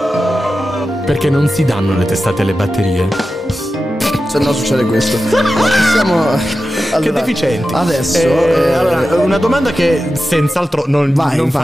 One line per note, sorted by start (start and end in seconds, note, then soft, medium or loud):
0.00 0.18 A4 medium
0.13 3.58 G2 medium
0.13 0.33 F3 medium
0.13 3.55 F4 medium
0.13 3.54 A#4 medium
0.13 0.33 A#4 medium
0.13 3.55 A#4 medium
0.13 0.33 D5 medium
0.29 0.48 G3 medium
0.43 0.63 D4 medium
0.43 0.63 C5 medium
0.43 0.63 C6 loud
0.58 0.78 C4 medium
0.58 0.78 G5 medium
0.74 0.93 C4 medium
0.74 0.93 G4 medium
0.88 1.08 G3 medium
0.88 1.08 F4 medium
0.88 1.08 F5 medium
1.04 1.23 A#4 medium
1.18 1.38 D4 medium
1.18 1.38 G4 medium
1.18 1.38 C6 medium
1.33 1.53 D3 medium
1.33 1.53 F6 medium
1.48 1.68 A#4 medium
1.48 1.68 C5 medium
1.63 1.83 C4 medium
1.79 1.98 D4 loud
1.79 1.98 G4 medium
1.93 2.13 F3 medium
1.93 2.13 A#4 medium
1.93 2.13 D5 medium
2.08 2.28 G3 medium
2.23 2.43 D4 medium
2.23 2.43 C5 medium
2.23 2.43 C6 loud
2.38 2.58 C4 medium
2.38 2.58 G5 medium
2.54 2.73 C4 medium
2.54 2.73 G4 medium
2.68 2.88 G3 medium
2.68 2.88 F4 medium
2.68 2.88 F5 medium
2.84 3.03 A#4 loud
2.98 3.18 D4 medium
2.98 3.18 G4 medium
2.98 3.18 C6 medium
3.13 3.33 D3 medium
3.13 3.33 F6 loud
3.29 3.48 A#4 medium
3.29 3.48 C5 medium
3.43 3.63 C4 medium
3.59 3.78 D4 loud
3.59 3.78 G4 medium
3.73 7.18 A2 loud
3.73 3.93 D#3 loud
3.73 7.14 D#4 loud
3.73 7.14 C5 medium
3.73 3.93 C5 medium
3.73 7.08 C5 loud
3.73 3.93 D#5 loud
3.89 4.08 A3 medium
4.04 4.23 D4 loud
4.04 4.23 D5 medium
4.04 4.23 D6 loud
4.19 4.38 D4 loud
4.19 4.38 A5 loud
4.34 4.53 C4 medium
4.34 4.53 A4 medium
4.49 4.68 A3 medium
4.49 4.68 D#4 loud
4.49 4.68 D#5 loud
4.63 4.83 C5 loud
4.79 4.98 D4 medium
4.79 4.99 A4 medium
4.79 4.98 D6 medium
4.94 5.13 D3 medium
4.94 5.13 A6 medium
5.09 5.28 C5 loud
5.09 5.28 D5 medium
5.24 5.43 D4 medium
5.39 5.58 D4 medium
5.39 5.58 A4 medium
5.54 5.73 D#3 medium
5.54 5.73 C5 medium
5.54 5.74 D#5 medium
5.69 5.88 A3 medium
5.84 6.03 D4 medium
5.84 6.03 D5 medium
5.84 6.03 D6 loud
5.98 6.18 D4 medium
5.98 6.18 A5 medium
6.13 6.33 C4 medium
6.13 6.33 A4 medium
6.28 6.48 A3 medium
6.28 6.48 D#4 medium
6.28 6.48 D#5 medium
6.44 6.63 C5 medium
6.59 6.78 D4 medium
6.59 6.78 A4 medium
6.59 6.78 D6 medium
6.74 6.93 D3 medium
6.74 6.93 A6 medium
6.89 7.08 C5 medium
6.89 7.08 D5 medium
7.04 7.23 D4 medium
7.19 7.38 D4 medium
7.19 7.38 A4 medium
7.33 10.54 F2 medium
7.33 7.53 D#3 medium
7.33 10.54 D#4 medium
7.33 7.53 A4 medium
7.33 10.54 A4 medium
7.33 7.53 D#5 medium
7.49 7.68 F3 medium
7.64 7.83 D4 medium
7.64 7.84 D5 medium
7.64 7.83 C6 loud
7.79 7.98 C4 medium
7.94 8.13 C4 medium
7.94 8.13 A4 medium
8.09 8.28 F3 medium
8.09 8.28 D#4 loud
8.09 8.28 D#5 medium
8.24 8.43 C5 medium
8.39 8.58 D4 medium
8.39 8.58 A4 medium
8.39 8.58 C6 medium
8.54 8.73 D3 medium
8.54 8.73 D#6 medium
8.69 8.88 C5 medium
8.99 9.18 D4 medium
8.99 9.18 A4 medium
9.13 9.33 D#3 medium
9.13 9.33 A4 medium
9.13 9.33 D#5 medium
9.29 9.48 F3 medium
9.43 9.63 D4 medium
9.43 9.63 D5 medium
9.43 9.63 C6 loud
9.58 9.78 C4 medium
9.74 9.93 C4 medium
9.74 9.93 A4 medium
9.88 10.08 F3 medium
9.88 10.08 D#4 medium
9.88 10.08 D#5 medium
10.04 10.23 C5 medium
10.19 10.38 D4 medium
10.19 10.38 A4 medium
10.19 10.38 C6 medium
10.33 10.53 D3 medium
10.33 10.53 D#6 medium
10.49 10.54 C5 medium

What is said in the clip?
Perché non si danno le testate alle batterie. Se no succede questo. Ma possiamo. che allora, deficienti. Adesso. Eh, eh, allora, una domanda che senz'altro non, vai, non vai.